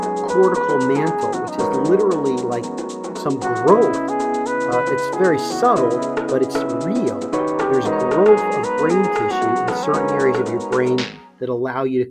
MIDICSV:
0, 0, Header, 1, 5, 480
1, 0, Start_track
1, 0, Tempo, 521739
1, 1464, Time_signature, 4, 2, 24, 8
1, 10670, End_track
2, 0, Start_track
2, 0, Title_t, "Muted trumpet"
2, 0, Program_c, 0, 59
2, 0, Note_on_c, 0, 68, 99
2, 268, Note_off_c, 0, 68, 0
2, 272, Note_on_c, 0, 71, 99
2, 491, Note_off_c, 0, 71, 0
2, 513, Note_on_c, 0, 71, 106
2, 885, Note_on_c, 0, 68, 96
2, 899, Note_off_c, 0, 71, 0
2, 1232, Note_on_c, 0, 66, 84
2, 1246, Note_off_c, 0, 68, 0
2, 1364, Note_on_c, 0, 63, 79
2, 1378, Note_off_c, 0, 66, 0
2, 1840, Note_off_c, 0, 63, 0
2, 3152, Note_on_c, 0, 66, 84
2, 3391, Note_on_c, 0, 64, 91
2, 3405, Note_off_c, 0, 66, 0
2, 3763, Note_on_c, 0, 68, 96
2, 3776, Note_off_c, 0, 64, 0
2, 4110, Note_on_c, 0, 71, 97
2, 4124, Note_off_c, 0, 68, 0
2, 4344, Note_off_c, 0, 71, 0
2, 4350, Note_on_c, 0, 71, 103
2, 4722, Note_on_c, 0, 68, 91
2, 4735, Note_off_c, 0, 71, 0
2, 5070, Note_on_c, 0, 66, 84
2, 5084, Note_off_c, 0, 68, 0
2, 5204, Note_on_c, 0, 64, 76
2, 5217, Note_off_c, 0, 66, 0
2, 5680, Note_off_c, 0, 64, 0
2, 6992, Note_on_c, 0, 67, 89
2, 7231, Note_on_c, 0, 63, 98
2, 7245, Note_off_c, 0, 67, 0
2, 7600, Note_off_c, 0, 63, 0
2, 7603, Note_on_c, 0, 68, 105
2, 7951, Note_on_c, 0, 71, 98
2, 7965, Note_off_c, 0, 68, 0
2, 8191, Note_on_c, 0, 68, 101
2, 8205, Note_off_c, 0, 71, 0
2, 8564, Note_on_c, 0, 66, 95
2, 8578, Note_off_c, 0, 68, 0
2, 8911, Note_on_c, 0, 59, 84
2, 8925, Note_off_c, 0, 66, 0
2, 9044, Note_on_c, 0, 61, 77
2, 9057, Note_off_c, 0, 59, 0
2, 9520, Note_off_c, 0, 61, 0
2, 10670, End_track
3, 0, Start_track
3, 0, Title_t, "Synth keys"
3, 0, Program_c, 1, 88
3, 0, Control_c, 1, 64, 127
3, 0, Note_on_c, 1, 56, 64
3, 0, Note_on_c, 1, 63, 58
3, 0, Note_on_c, 1, 66, 57
3, 0, Note_on_c, 1, 68, 57
3, 0, Note_on_c, 1, 71, 57
3, 0, Note_on_c, 1, 73, 70
3, 1422, Note_off_c, 1, 56, 0
3, 1424, Note_off_c, 1, 63, 0
3, 1426, Note_off_c, 1, 66, 0
3, 1429, Note_off_c, 1, 68, 0
3, 1431, Note_off_c, 1, 71, 0
3, 1433, Note_off_c, 1, 73, 0
3, 1453, Note_on_c, 1, 56, 62
3, 1457, Note_on_c, 1, 63, 56
3, 1461, Note_on_c, 1, 66, 55
3, 1466, Note_on_c, 1, 70, 58
3, 1470, Note_on_c, 1, 71, 59
3, 1475, Note_on_c, 1, 73, 68
3, 3342, Note_off_c, 1, 56, 0
3, 3344, Note_off_c, 1, 63, 0
3, 3346, Note_off_c, 1, 66, 0
3, 3348, Note_off_c, 1, 70, 0
3, 3350, Note_off_c, 1, 71, 0
3, 3352, Note_off_c, 1, 73, 0
3, 3373, Note_on_c, 1, 49, 65
3, 3379, Note_on_c, 1, 61, 57
3, 3384, Note_on_c, 1, 64, 56
3, 3390, Note_on_c, 1, 71, 58
3, 3395, Note_on_c, 1, 75, 71
3, 3397, Control_c, 1, 64, 0
3, 3558, Control_c, 1, 64, 127
3, 5262, Note_off_c, 1, 49, 0
3, 5265, Note_off_c, 1, 61, 0
3, 5267, Note_off_c, 1, 64, 0
3, 5270, Note_off_c, 1, 71, 0
3, 5273, Note_off_c, 1, 75, 0
3, 5299, Note_on_c, 1, 49, 64
3, 5301, Note_on_c, 1, 61, 59
3, 5305, Note_on_c, 1, 64, 59
3, 5307, Note_on_c, 1, 71, 55
3, 5310, Note_on_c, 1, 75, 72
3, 6008, Note_off_c, 1, 49, 0
3, 6010, Note_off_c, 1, 61, 0
3, 6013, Note_off_c, 1, 64, 0
3, 6016, Note_off_c, 1, 71, 0
3, 6019, Note_on_c, 1, 49, 57
3, 6021, Note_on_c, 1, 61, 54
3, 6024, Note_on_c, 1, 64, 56
3, 6027, Note_off_c, 1, 75, 0
3, 6027, Note_on_c, 1, 71, 55
3, 6029, Note_on_c, 1, 76, 67
3, 6735, Note_off_c, 1, 71, 0
3, 6738, Note_on_c, 1, 51, 74
3, 6741, Note_off_c, 1, 49, 0
3, 6741, Note_on_c, 1, 63, 73
3, 6742, Note_off_c, 1, 61, 0
3, 6744, Note_off_c, 1, 64, 0
3, 6744, Note_on_c, 1, 66, 56
3, 6746, Note_on_c, 1, 71, 73
3, 6747, Note_off_c, 1, 76, 0
3, 6749, Note_on_c, 1, 73, 84
3, 6754, Control_c, 1, 64, 0
3, 6801, Note_on_c, 1, 67, 73
3, 6807, Note_off_c, 1, 66, 0
3, 6917, Control_c, 1, 64, 127
3, 7206, Note_off_c, 1, 63, 0
3, 7213, Note_on_c, 1, 56, 63
3, 7217, Note_on_c, 1, 63, 60
3, 7220, Note_off_c, 1, 71, 0
3, 7221, Note_off_c, 1, 51, 0
3, 7222, Note_on_c, 1, 66, 59
3, 7226, Note_on_c, 1, 70, 59
3, 7227, Note_off_c, 1, 73, 0
3, 7231, Note_on_c, 1, 71, 57
3, 7235, Control_c, 1, 64, 0
3, 7235, Note_on_c, 1, 72, 58
3, 7253, Note_off_c, 1, 67, 0
3, 7293, Note_off_c, 1, 72, 0
3, 7293, Note_on_c, 1, 73, 70
3, 7378, Control_c, 1, 64, 127
3, 9101, Note_off_c, 1, 56, 0
3, 9104, Note_off_c, 1, 63, 0
3, 9106, Note_off_c, 1, 66, 0
3, 9108, Note_off_c, 1, 70, 0
3, 9110, Note_off_c, 1, 71, 0
3, 9133, Note_on_c, 1, 56, 61
3, 9137, Note_on_c, 1, 63, 59
3, 9142, Note_off_c, 1, 73, 0
3, 9142, Note_on_c, 1, 66, 59
3, 9146, Note_on_c, 1, 70, 60
3, 9151, Note_on_c, 1, 71, 59
3, 9155, Note_on_c, 1, 73, 70
3, 10079, Note_off_c, 1, 56, 0
3, 10081, Note_off_c, 1, 63, 0
3, 10084, Note_off_c, 1, 66, 0
3, 10086, Note_off_c, 1, 70, 0
3, 10088, Note_off_c, 1, 71, 0
3, 10090, Note_off_c, 1, 73, 0
3, 10117, Control_c, 1, 64, 0
3, 10670, End_track
4, 0, Start_track
4, 0, Title_t, "Analog synth pad"
4, 0, Program_c, 2, 89
4, 0, Note_on_c, 2, 54, 73
4, 0, Note_on_c, 2, 59, 68
4, 0, Note_on_c, 2, 61, 70
4, 0, Note_on_c, 2, 68, 67
4, 0, Note_on_c, 2, 82, 85
4, 1445, Note_off_c, 2, 68, 0
4, 1464, Note_on_c, 2, 66, 65
4, 3347, Note_off_c, 2, 61, 0
4, 3347, Note_off_c, 2, 82, 0
4, 3348, Note_off_c, 2, 54, 0
4, 3365, Note_off_c, 2, 66, 0
4, 3384, Note_on_c, 2, 49, 74
4, 3384, Note_on_c, 2, 61, 62
4, 3384, Note_on_c, 2, 64, 64
4, 3384, Note_on_c, 2, 68, 78
4, 6710, Note_off_c, 2, 64, 0
4, 6710, Note_off_c, 2, 68, 0
4, 6742, Note_on_c, 2, 82, 84
4, 6743, Note_on_c, 2, 67, 66
4, 7187, Note_off_c, 2, 49, 0
4, 7188, Note_off_c, 2, 59, 0
4, 7219, Note_off_c, 2, 67, 0
4, 7223, Note_on_c, 2, 54, 70
4, 7223, Note_on_c, 2, 59, 65
4, 7223, Note_on_c, 2, 68, 66
4, 10067, Note_off_c, 2, 61, 0
4, 10070, Note_off_c, 2, 82, 0
4, 10075, Note_off_c, 2, 54, 0
4, 10075, Note_off_c, 2, 59, 0
4, 10075, Note_off_c, 2, 68, 0
4, 10670, End_track
5, 0, Start_track
5, 0, Title_t, "Drums"
5, 23, Note_on_c, 9, 82, 65
5, 25, Note_on_c, 9, 60, 66
5, 115, Note_off_c, 9, 82, 0
5, 117, Note_off_c, 9, 60, 0
5, 154, Note_on_c, 9, 82, 52
5, 246, Note_off_c, 9, 82, 0
5, 265, Note_on_c, 9, 82, 89
5, 357, Note_off_c, 9, 82, 0
5, 396, Note_on_c, 9, 82, 49
5, 488, Note_off_c, 9, 82, 0
5, 500, Note_on_c, 9, 64, 61
5, 503, Note_on_c, 9, 82, 78
5, 592, Note_off_c, 9, 64, 0
5, 595, Note_off_c, 9, 82, 0
5, 635, Note_on_c, 9, 82, 48
5, 641, Note_on_c, 9, 61, 72
5, 727, Note_off_c, 9, 82, 0
5, 733, Note_off_c, 9, 61, 0
5, 743, Note_on_c, 9, 82, 77
5, 835, Note_off_c, 9, 82, 0
5, 876, Note_on_c, 9, 82, 52
5, 879, Note_on_c, 9, 61, 65
5, 968, Note_off_c, 9, 82, 0
5, 971, Note_off_c, 9, 61, 0
5, 983, Note_on_c, 9, 60, 65
5, 983, Note_on_c, 9, 82, 60
5, 1075, Note_off_c, 9, 60, 0
5, 1075, Note_off_c, 9, 82, 0
5, 1116, Note_on_c, 9, 82, 54
5, 1208, Note_off_c, 9, 82, 0
5, 1222, Note_on_c, 9, 61, 66
5, 1222, Note_on_c, 9, 64, 67
5, 1224, Note_on_c, 9, 82, 80
5, 1314, Note_off_c, 9, 61, 0
5, 1314, Note_off_c, 9, 64, 0
5, 1316, Note_off_c, 9, 82, 0
5, 1355, Note_on_c, 9, 82, 47
5, 1447, Note_off_c, 9, 82, 0
5, 1463, Note_on_c, 9, 82, 80
5, 1467, Note_on_c, 9, 64, 74
5, 1555, Note_off_c, 9, 82, 0
5, 1559, Note_off_c, 9, 64, 0
5, 1595, Note_on_c, 9, 82, 50
5, 1687, Note_off_c, 9, 82, 0
5, 1701, Note_on_c, 9, 60, 49
5, 1701, Note_on_c, 9, 61, 49
5, 1703, Note_on_c, 9, 82, 83
5, 1793, Note_off_c, 9, 60, 0
5, 1793, Note_off_c, 9, 61, 0
5, 1795, Note_off_c, 9, 82, 0
5, 1835, Note_on_c, 9, 82, 43
5, 1927, Note_off_c, 9, 82, 0
5, 1944, Note_on_c, 9, 82, 70
5, 1945, Note_on_c, 9, 60, 68
5, 2036, Note_off_c, 9, 82, 0
5, 2037, Note_off_c, 9, 60, 0
5, 2075, Note_on_c, 9, 82, 53
5, 2167, Note_off_c, 9, 82, 0
5, 2186, Note_on_c, 9, 82, 85
5, 2278, Note_off_c, 9, 82, 0
5, 2317, Note_on_c, 9, 82, 51
5, 2409, Note_off_c, 9, 82, 0
5, 2420, Note_on_c, 9, 64, 61
5, 2424, Note_on_c, 9, 82, 78
5, 2512, Note_off_c, 9, 64, 0
5, 2516, Note_off_c, 9, 82, 0
5, 2555, Note_on_c, 9, 82, 46
5, 2560, Note_on_c, 9, 61, 71
5, 2647, Note_off_c, 9, 82, 0
5, 2652, Note_off_c, 9, 61, 0
5, 2663, Note_on_c, 9, 82, 79
5, 2755, Note_off_c, 9, 82, 0
5, 2796, Note_on_c, 9, 82, 52
5, 2798, Note_on_c, 9, 61, 63
5, 2888, Note_off_c, 9, 82, 0
5, 2890, Note_off_c, 9, 61, 0
5, 2901, Note_on_c, 9, 60, 64
5, 2904, Note_on_c, 9, 82, 62
5, 2993, Note_off_c, 9, 60, 0
5, 2996, Note_off_c, 9, 82, 0
5, 3036, Note_on_c, 9, 82, 55
5, 3128, Note_off_c, 9, 82, 0
5, 3141, Note_on_c, 9, 61, 66
5, 3141, Note_on_c, 9, 64, 68
5, 3144, Note_on_c, 9, 82, 81
5, 3233, Note_off_c, 9, 61, 0
5, 3233, Note_off_c, 9, 64, 0
5, 3236, Note_off_c, 9, 82, 0
5, 3274, Note_on_c, 9, 82, 48
5, 3366, Note_off_c, 9, 82, 0
5, 3383, Note_on_c, 9, 82, 75
5, 3388, Note_on_c, 9, 64, 74
5, 3475, Note_off_c, 9, 82, 0
5, 3480, Note_off_c, 9, 64, 0
5, 3515, Note_on_c, 9, 82, 50
5, 3607, Note_off_c, 9, 82, 0
5, 3621, Note_on_c, 9, 60, 49
5, 3621, Note_on_c, 9, 61, 50
5, 3622, Note_on_c, 9, 82, 78
5, 3713, Note_off_c, 9, 60, 0
5, 3713, Note_off_c, 9, 61, 0
5, 3714, Note_off_c, 9, 82, 0
5, 3755, Note_on_c, 9, 82, 44
5, 3847, Note_off_c, 9, 82, 0
5, 3863, Note_on_c, 9, 82, 67
5, 3864, Note_on_c, 9, 60, 67
5, 3955, Note_off_c, 9, 82, 0
5, 3956, Note_off_c, 9, 60, 0
5, 3995, Note_on_c, 9, 82, 53
5, 4087, Note_off_c, 9, 82, 0
5, 4105, Note_on_c, 9, 82, 84
5, 4197, Note_off_c, 9, 82, 0
5, 4236, Note_on_c, 9, 82, 48
5, 4328, Note_off_c, 9, 82, 0
5, 4341, Note_on_c, 9, 64, 64
5, 4343, Note_on_c, 9, 82, 78
5, 4433, Note_off_c, 9, 64, 0
5, 4435, Note_off_c, 9, 82, 0
5, 4475, Note_on_c, 9, 82, 47
5, 4481, Note_on_c, 9, 61, 72
5, 4567, Note_off_c, 9, 82, 0
5, 4573, Note_off_c, 9, 61, 0
5, 4583, Note_on_c, 9, 82, 73
5, 4675, Note_off_c, 9, 82, 0
5, 4716, Note_on_c, 9, 82, 52
5, 4719, Note_on_c, 9, 61, 67
5, 4808, Note_off_c, 9, 82, 0
5, 4811, Note_off_c, 9, 61, 0
5, 4823, Note_on_c, 9, 60, 65
5, 4824, Note_on_c, 9, 82, 62
5, 4915, Note_off_c, 9, 60, 0
5, 4916, Note_off_c, 9, 82, 0
5, 4956, Note_on_c, 9, 82, 53
5, 5048, Note_off_c, 9, 82, 0
5, 5062, Note_on_c, 9, 61, 68
5, 5062, Note_on_c, 9, 64, 66
5, 5064, Note_on_c, 9, 82, 85
5, 5154, Note_off_c, 9, 61, 0
5, 5154, Note_off_c, 9, 64, 0
5, 5156, Note_off_c, 9, 82, 0
5, 5194, Note_on_c, 9, 82, 49
5, 5286, Note_off_c, 9, 82, 0
5, 5304, Note_on_c, 9, 82, 81
5, 5308, Note_on_c, 9, 64, 75
5, 5396, Note_off_c, 9, 82, 0
5, 5400, Note_off_c, 9, 64, 0
5, 5436, Note_on_c, 9, 82, 51
5, 5528, Note_off_c, 9, 82, 0
5, 5542, Note_on_c, 9, 60, 49
5, 5542, Note_on_c, 9, 61, 49
5, 5543, Note_on_c, 9, 82, 78
5, 5634, Note_off_c, 9, 60, 0
5, 5634, Note_off_c, 9, 61, 0
5, 5635, Note_off_c, 9, 82, 0
5, 5676, Note_on_c, 9, 82, 46
5, 5679, Note_on_c, 9, 37, 87
5, 5768, Note_off_c, 9, 82, 0
5, 5771, Note_off_c, 9, 37, 0
5, 5785, Note_on_c, 9, 60, 69
5, 5785, Note_on_c, 9, 82, 69
5, 5877, Note_off_c, 9, 60, 0
5, 5877, Note_off_c, 9, 82, 0
5, 5916, Note_on_c, 9, 82, 52
5, 6008, Note_off_c, 9, 82, 0
5, 6026, Note_on_c, 9, 82, 86
5, 6028, Note_on_c, 9, 37, 83
5, 6118, Note_off_c, 9, 82, 0
5, 6120, Note_off_c, 9, 37, 0
5, 6157, Note_on_c, 9, 82, 51
5, 6249, Note_off_c, 9, 82, 0
5, 6260, Note_on_c, 9, 64, 61
5, 6265, Note_on_c, 9, 82, 80
5, 6352, Note_off_c, 9, 64, 0
5, 6357, Note_off_c, 9, 82, 0
5, 6396, Note_on_c, 9, 82, 46
5, 6401, Note_on_c, 9, 61, 73
5, 6488, Note_off_c, 9, 82, 0
5, 6493, Note_off_c, 9, 61, 0
5, 6504, Note_on_c, 9, 82, 78
5, 6596, Note_off_c, 9, 82, 0
5, 6637, Note_on_c, 9, 82, 54
5, 6639, Note_on_c, 9, 61, 65
5, 6729, Note_off_c, 9, 82, 0
5, 6731, Note_off_c, 9, 61, 0
5, 6742, Note_on_c, 9, 60, 65
5, 6744, Note_on_c, 9, 82, 64
5, 6834, Note_off_c, 9, 60, 0
5, 6836, Note_off_c, 9, 82, 0
5, 6877, Note_on_c, 9, 82, 52
5, 6969, Note_off_c, 9, 82, 0
5, 6982, Note_on_c, 9, 61, 70
5, 6982, Note_on_c, 9, 64, 68
5, 6985, Note_on_c, 9, 82, 87
5, 6988, Note_on_c, 9, 37, 102
5, 7074, Note_off_c, 9, 61, 0
5, 7074, Note_off_c, 9, 64, 0
5, 7077, Note_off_c, 9, 82, 0
5, 7080, Note_off_c, 9, 37, 0
5, 7116, Note_on_c, 9, 82, 51
5, 7208, Note_off_c, 9, 82, 0
5, 7225, Note_on_c, 9, 82, 77
5, 7228, Note_on_c, 9, 64, 76
5, 7317, Note_off_c, 9, 82, 0
5, 7320, Note_off_c, 9, 64, 0
5, 7357, Note_on_c, 9, 82, 49
5, 7449, Note_off_c, 9, 82, 0
5, 7460, Note_on_c, 9, 60, 50
5, 7460, Note_on_c, 9, 61, 49
5, 7464, Note_on_c, 9, 37, 90
5, 7464, Note_on_c, 9, 82, 78
5, 7552, Note_off_c, 9, 60, 0
5, 7552, Note_off_c, 9, 61, 0
5, 7556, Note_off_c, 9, 37, 0
5, 7556, Note_off_c, 9, 82, 0
5, 7596, Note_on_c, 9, 82, 45
5, 7599, Note_on_c, 9, 37, 85
5, 7688, Note_off_c, 9, 82, 0
5, 7691, Note_off_c, 9, 37, 0
5, 7704, Note_on_c, 9, 60, 69
5, 7705, Note_on_c, 9, 82, 68
5, 7796, Note_off_c, 9, 60, 0
5, 7797, Note_off_c, 9, 82, 0
5, 7836, Note_on_c, 9, 82, 54
5, 7928, Note_off_c, 9, 82, 0
5, 7946, Note_on_c, 9, 82, 86
5, 8038, Note_off_c, 9, 82, 0
5, 8077, Note_on_c, 9, 82, 50
5, 8169, Note_off_c, 9, 82, 0
5, 8180, Note_on_c, 9, 64, 62
5, 8184, Note_on_c, 9, 82, 85
5, 8272, Note_off_c, 9, 64, 0
5, 8276, Note_off_c, 9, 82, 0
5, 8315, Note_on_c, 9, 82, 49
5, 8321, Note_on_c, 9, 61, 76
5, 8407, Note_off_c, 9, 82, 0
5, 8413, Note_off_c, 9, 61, 0
5, 8423, Note_on_c, 9, 82, 80
5, 8425, Note_on_c, 9, 37, 85
5, 8515, Note_off_c, 9, 82, 0
5, 8517, Note_off_c, 9, 37, 0
5, 8556, Note_on_c, 9, 82, 50
5, 8558, Note_on_c, 9, 61, 66
5, 8648, Note_off_c, 9, 82, 0
5, 8650, Note_off_c, 9, 61, 0
5, 8661, Note_on_c, 9, 60, 62
5, 8664, Note_on_c, 9, 82, 61
5, 8753, Note_off_c, 9, 60, 0
5, 8756, Note_off_c, 9, 82, 0
5, 8796, Note_on_c, 9, 82, 55
5, 8888, Note_off_c, 9, 82, 0
5, 8902, Note_on_c, 9, 61, 70
5, 8902, Note_on_c, 9, 64, 69
5, 8904, Note_on_c, 9, 82, 84
5, 8907, Note_on_c, 9, 37, 95
5, 8994, Note_off_c, 9, 61, 0
5, 8994, Note_off_c, 9, 64, 0
5, 8996, Note_off_c, 9, 82, 0
5, 8999, Note_off_c, 9, 37, 0
5, 9035, Note_on_c, 9, 82, 46
5, 9127, Note_off_c, 9, 82, 0
5, 9144, Note_on_c, 9, 82, 79
5, 9147, Note_on_c, 9, 64, 80
5, 9236, Note_off_c, 9, 82, 0
5, 9239, Note_off_c, 9, 64, 0
5, 9275, Note_on_c, 9, 82, 52
5, 9367, Note_off_c, 9, 82, 0
5, 9379, Note_on_c, 9, 60, 50
5, 9379, Note_on_c, 9, 61, 51
5, 9383, Note_on_c, 9, 82, 85
5, 9471, Note_off_c, 9, 60, 0
5, 9471, Note_off_c, 9, 61, 0
5, 9475, Note_off_c, 9, 82, 0
5, 9515, Note_on_c, 9, 82, 45
5, 9518, Note_on_c, 9, 37, 84
5, 9607, Note_off_c, 9, 82, 0
5, 9610, Note_off_c, 9, 37, 0
5, 9623, Note_on_c, 9, 82, 67
5, 9624, Note_on_c, 9, 60, 67
5, 9715, Note_off_c, 9, 82, 0
5, 9716, Note_off_c, 9, 60, 0
5, 9755, Note_on_c, 9, 82, 55
5, 9847, Note_off_c, 9, 82, 0
5, 9865, Note_on_c, 9, 82, 88
5, 9867, Note_on_c, 9, 37, 81
5, 9957, Note_off_c, 9, 82, 0
5, 9959, Note_off_c, 9, 37, 0
5, 9996, Note_on_c, 9, 82, 47
5, 9999, Note_on_c, 9, 60, 48
5, 10088, Note_off_c, 9, 82, 0
5, 10091, Note_off_c, 9, 60, 0
5, 10103, Note_on_c, 9, 36, 99
5, 10103, Note_on_c, 9, 38, 87
5, 10195, Note_off_c, 9, 36, 0
5, 10195, Note_off_c, 9, 38, 0
5, 10670, End_track
0, 0, End_of_file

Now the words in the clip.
cortical mantle, which is literally like some growth uh, it's very subtle, but it's real. There's growth of brain tissue in certain areas of your brain that allow you to